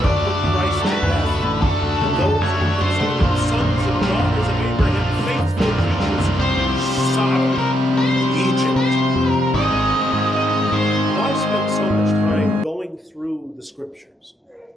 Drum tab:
SD |----o-----------|----o-------o-o-|----------------|----------------|
T2 |----------o----o|--o-------o-----|----------------|----------------|
FT |o-o--o--o--o-o--|o-o--o--o--o-o-o|----------------|----------------|
BD |o-------o-------|o-------o-------|----------------|----------------|